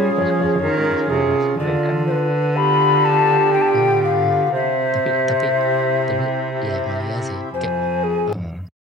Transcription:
0.00 0.13 G3 medium
0.00 0.58 C#4 soft
0.00 0.58 F4 soft
0.00 0.58 G#4 soft
0.00 0.61 G#4 medium
0.00 1.34 C#5 loud
0.13 0.58 F3 medium
0.13 0.61 F3 medium
0.62 1.09 D#3 medium
0.62 1.07 D#3 medium
0.62 1.55 C#4 soft
0.62 1.55 F4 soft
0.62 1.55 G#4 medium
0.62 1.11 A#4 medium
1.10 1.57 C3 medium
1.10 1.55 C3 medium
1.10 1.58 G#4 medium
1.58 4.49 D3 medium
1.58 2.27 F4 medium
1.58 2.04 D5 loud
2.06 2.12 C5 medium
2.11 2.58 B4 medium
2.55 3.50 B3 soft
2.55 3.50 F4 soft
2.55 4.49 G4 medium
2.55 3.50 G4 soft
2.55 3.06 B5 loud
3.05 3.53 A5 loud
3.53 4.49 B3 soft
3.53 4.49 F4 soft
3.53 4.50 G4 soft
3.53 3.63 G5 loud
3.61 3.70 A5 medium
3.68 4.03 G5 loud
4.04 4.52 F5 medium
4.52 7.28 C3 medium
4.52 7.29 C3 medium
4.52 6.99 C5 medium
4.52 7.00 E5 loud
5.53 6.49 C4 soft
5.53 6.49 E4 soft
5.53 6.50 G4 soft
6.53 7.49 C4 soft
6.53 7.49 E4 soft
6.53 7.49 G4 soft
7.53 8.33 F2 medium
7.53 8.05 C5 medium
7.53 8.33 G#5 medium
8.03 8.33 G#4 medium

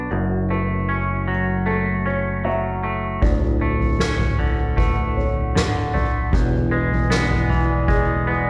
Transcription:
0.00 0.12 B3 soft
0.00 0.11 D4 soft
0.00 0.88 F#4 soft
0.00 0.50 D5 soft
0.11 3.18 F#1 medium
0.11 2.05 F#2 soft
0.50 1.65 A3 soft
0.50 1.28 B4 medium
0.89 2.04 C#4 soft
1.28 2.43 F#3 soft
1.66 2.82 A3 medium
1.66 2.06 A4 medium
2.06 3.22 C#4 soft
2.06 2.45 C#5 medium
2.45 3.22 F#3 soft
2.45 3.22 E5 medium
2.83 3.22 A3 soft
3.22 6.29 D1 soft
3.22 5.16 D2 medium
3.22 6.31 A4 medium
3.22 4.00 D5 medium
3.22 6.31 F#5 medium
3.22 kick medium
3.22 floor tom medium
3.42 floor tom medium
3.61 4.76 A3 soft
3.80 floor tom medium
4.00 5.95 C#4 soft
4.00 4.78 A4 medium
4.00 snare medium
4.19 floor tom medium
4.19 mid tom soft
4.38 5.54 D3 soft
4.38 floor tom medium
4.77 5.93 A3 soft
4.77 5.17 B4 medium
4.77 kick medium
4.77 floor tom medium
5.17 5.95 C#5 medium
5.17 floor tom medium
5.55 6.33 D3 soft
5.55 snare medium
5.55 mid tom medium
5.94 6.33 A3 soft
5.94 6.72 D5 soft
5.94 floor tom medium
6.32 8.49 E1 medium
6.32 8.28 E2 medium
6.32 8.49 E4 medium
6.32 8.49 D5 medium
6.32 8.49 G#5 medium
6.32 kick medium
6.32 floor tom medium
6.53 floor tom medium
6.71 7.87 G#3 soft
6.71 7.50 B4 medium
6.92 floor tom medium
7.10 8.26 B3 soft
7.10 snare medium
7.31 floor tom soft
7.31 mid tom medium
7.50 8.49 E3 medium
7.50 floor tom medium
7.88 8.49 G#3 medium
7.88 8.28 G#4 medium
7.88 kick medium
7.88 floor tom medium
8.27 8.49 B3 soft
8.27 8.49 B4 medium

